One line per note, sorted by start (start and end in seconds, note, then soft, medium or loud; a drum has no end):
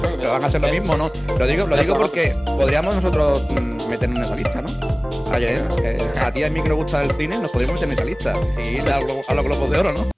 0.00 0.15 F4 medium
0.00 0.15 A4 medium
0.00 0.15 A#4 medium
0.00 0.15 C5 medium
0.00 5.79 F5 medium
0.00 kick loud
0.00 cross-stick loud
0.18 0.25 F4 medium
0.18 0.25 A4 medium
0.18 0.25 A#4 medium
0.18 0.25 C5 medium
0.18 closed hi-hat soft
0.26 0.40 F4 loud
0.26 0.40 A4 medium
0.26 0.40 A#4 medium
0.26 0.40 C5 loud
0.26 open hi-hat loud
0.26 shaker medium
0.40 closed hi-hat medium
0.40 shaker medium
0.48 0.81 G1 loud
0.48 kick loud
0.63 0.81 C5 loud
0.70 0.79 F4 medium
0.70 0.79 A4 medium
0.70 0.79 A#4 medium
0.70 0.79 C5 loud
0.70 open hi-hat loud
0.70 shaker loud
0.85 0.91 G1 medium
0.85 closed hi-hat medium
0.85 shaker medium
0.92 1.12 A#4 loud
0.92 kick loud
0.92 cross-stick loud
1.07 cross-stick soft
1.07 closed hi-hat soft
1.14 1.69 G1 loud
1.14 open hi-hat loud
1.14 shaker medium
1.28 1.33 F4 loud
1.28 1.33 A4 medium
1.28 1.33 A#4 medium
1.28 1.47 C5 medium
1.28 1.33 C5 loud
1.28 open hi-hat medium
1.28 shaker medium
1.36 kick loud
1.36 shaker soft
1.51 1.57 F4 medium
1.51 1.57 A4 medium
1.51 1.57 A#4 medium
1.51 1.57 D5 medium
1.58 open hi-hat loud
1.58 shaker medium
1.73 1.79 F1 loud
1.73 1.91 F4 medium
1.73 1.91 A4 medium
1.73 1.91 A#4 medium
1.73 1.91 E5 loud
1.73 closed hi-hat medium
1.73 shaker medium
1.80 kick loud
1.80 cross-stick loud
1.80 shaker soft
1.95 1.99 F4 medium
1.95 2.13 A4 medium
1.95 1.99 A4 medium
1.95 1.99 A#4 medium
1.95 1.99 C5 medium
1.95 closed hi-hat soft
2.02 open hi-hat loud
2.02 shaker medium
2.17 closed hi-hat medium
2.17 shaker medium
2.24 2.58 C2 loud
2.24 2.40 D5 loud
2.24 kick loud
2.46 2.60 D4 loud
2.46 2.60 F4 medium
2.46 2.60 A#4 loud
2.46 2.67 F5 loud
2.46 open hi-hat loud
2.46 shaker medium
2.61 2.67 C2 medium
2.61 closed hi-hat medium
2.61 shaker medium
2.69 kick loud
2.69 cross-stick loud
2.69 shaker soft
2.83 3.01 E5 loud
2.83 cross-stick soft
2.83 closed hi-hat soft
2.91 3.46 C2 loud
2.91 open hi-hat loud
2.91 shaker medium
3.05 3.10 D4 loud
3.05 3.10 F4 medium
3.05 3.10 A#4 loud
3.05 closed hi-hat medium
3.05 shaker soft
3.13 3.39 D5 loud
3.13 kick loud
3.13 shaker soft
3.27 3.32 D4 loud
3.27 3.32 F4 medium
3.27 3.32 A#4 loud
3.35 open hi-hat loud
3.35 shaker loud
3.49 3.56 A#1 medium
3.49 3.68 D4 medium
3.49 3.68 F4 medium
3.49 3.68 A#4 medium
3.49 closed hi-hat medium
3.49 shaker medium
3.57 kick loud
3.57 cross-stick loud
3.57 shaker soft
3.71 3.78 D4 medium
3.71 3.78 F4 medium
3.71 3.78 A#4 medium
3.71 closed hi-hat medium
3.79 3.93 E4 loud
3.79 3.93 G4 medium
3.79 3.93 A4 loud
3.79 open hi-hat loud
3.79 shaker medium
3.93 closed hi-hat medium
3.93 shaker medium
4.01 4.34 F1 loud
4.01 kick loud
4.01 shaker soft
4.16 4.34 E5 medium
4.23 4.32 E4 medium
4.23 4.32 G4 medium
4.23 4.32 A4 medium
4.23 open hi-hat loud
4.23 shaker loud
4.37 4.44 F1 medium
4.37 closed hi-hat medium
4.37 shaker medium
4.45 4.65 D5 loud
4.45 kick loud
4.45 cross-stick loud
4.45 shaker soft
4.60 cross-stick soft
4.60 closed hi-hat soft
4.67 5.22 F1 loud
4.67 open hi-hat loud
4.67 shaker medium
4.81 4.86 E4 loud
4.81 4.86 G4 medium
4.81 4.86 A4 loud
4.81 5.00 E5 loud
4.81 open hi-hat medium
4.81 shaker medium
4.89 kick loud
4.89 shaker soft
5.04 5.10 E4 medium
5.04 5.10 G4 medium
5.04 5.10 C5 medium
5.11 5.20 E4 medium
5.11 5.20 G4 medium
5.11 5.20 A4 loud
5.11 open hi-hat loud
5.11 shaker loud
5.26 5.57 F1 medium
5.26 5.33 E4 loud
5.26 5.33 G4 medium
5.26 5.33 A4 loud
5.26 closed hi-hat medium
5.26 shaker medium
5.33 kick loud
5.33 cross-stick loud
5.48 5.66 E4 medium
5.48 5.67 G4 medium
5.48 5.66 A4 medium
5.48 5.66 C5 medium
5.48 closed hi-hat soft
5.55 5.72 A1 medium
5.55 open hi-hat loud
5.55 shaker medium
5.70 5.76 C2 medium
5.70 5.98 F4 medium
5.70 5.98 A4 medium
5.70 5.98 A#4 medium
5.70 5.98 C5 medium
5.70 cross-stick soft
5.70 closed hi-hat medium
5.70 shaker medium
5.77 6.10 G1 loud
5.77 5.93 A#4 loud
5.77 10.12 A5 medium
5.77 kick loud
5.99 6.13 F4 loud
5.99 6.13 A4 medium
5.99 6.13 A#4 medium
5.99 6.13 C5 loud
5.99 6.19 D5 loud
5.99 open hi-hat loud
5.99 shaker loud
6.14 6.20 G1 medium
6.14 closed hi-hat medium
6.14 shaker soft
6.21 kick loud
6.21 cross-stick loud
6.36 6.54 C5 loud
6.36 cross-stick soft
6.36 closed hi-hat soft
6.43 6.99 G1 loud
6.43 open hi-hat loud
6.43 shaker medium
6.58 6.63 F4 loud
6.58 6.63 A4 medium
6.58 6.63 A#4 medium
6.58 6.63 C5 loud
6.58 closed hi-hat medium
6.58 shaker soft
6.66 6.92 A#4 loud
6.66 kick loud
6.66 shaker soft
6.80 6.85 F4 loud
6.80 6.85 A4 medium
6.80 6.85 A#4 medium
6.80 6.85 C5 loud
6.88 open hi-hat loud
6.88 shaker medium
7.02 7.09 F1 medium
7.02 7.21 F4 medium
7.02 7.21 A4 medium
7.02 7.21 A#4 medium
7.02 7.21 C5 medium
7.02 closed hi-hat medium
7.02 shaker soft
7.10 kick loud
7.10 cross-stick loud
7.24 7.31 F4 medium
7.24 7.31 A4 medium
7.24 7.31 A#4 medium
7.24 7.31 C5 medium
7.24 closed hi-hat medium
7.32 7.45 F4 loud
7.32 7.45 A4 medium
7.32 7.45 A#4 medium
7.32 7.45 C5 loud
7.32 open hi-hat loud
7.32 shaker medium
7.46 closed hi-hat medium
7.46 shaker medium
7.54 7.87 G1 loud
7.54 kick loud
7.68 7.86 C5 loud
7.76 7.84 F4 medium
7.76 7.84 A4 medium
7.76 7.84 A#4 medium
7.76 7.84 C5 medium
7.76 open hi-hat loud
7.76 shaker loud
7.90 7.97 G1 medium
7.90 closed hi-hat medium
7.90 shaker soft
7.98 8.18 A#4 loud
7.98 kick loud
7.98 cross-stick loud
8.12 cross-stick soft
8.12 closed hi-hat soft
8.20 8.75 G1 loud
8.20 open hi-hat loud
8.20 shaker medium
8.34 8.39 F4 loud
8.34 8.39 A4 medium
8.34 8.39 A#4 medium
8.34 8.39 C5 loud
8.34 8.53 C5 loud
8.34 open hi-hat medium
8.34 shaker soft
8.42 kick loud
8.42 shaker soft
8.57 8.62 F4 medium
8.57 8.62 A4 medium
8.57 8.62 A#4 medium
8.57 8.62 D5 loud
8.64 open hi-hat loud
8.64 shaker medium
8.78 8.85 F1 medium
8.78 8.97 F4 medium
8.78 8.97 A4 medium
8.78 8.97 A#4 medium
8.78 8.97 E5 loud
8.78 closed hi-hat medium
8.78 shaker medium
8.86 kick loud
8.86 cross-stick loud
9.01 9.05 F4 medium
9.01 9.19 A4 medium
9.01 9.05 A4 medium
9.01 9.05 A#4 medium
9.01 9.05 C5 medium
9.01 closed hi-hat medium
9.08 open hi-hat loud
9.08 shaker medium
9.23 closed hi-hat medium
9.23 shaker soft
9.30 9.63 C2 loud
9.30 9.46 A#4 loud
9.30 kick loud
9.52 9.66 D4 loud
9.52 9.66 F4 medium
9.52 9.66 A#4 loud
9.52 9.72 D5 loud
9.52 open hi-hat loud
9.52 shaker loud
9.67 9.73 C2 medium
9.67 closed hi-hat medium
9.67 shaker soft
9.74 kick loud
9.74 cross-stick loud
9.74 shaker soft
9.89 10.07 C5 loud
9.89 cross-stick soft
9.89 closed hi-hat soft
9.96 10.12 C2 loud
9.96 open hi-hat loud
9.96 shaker medium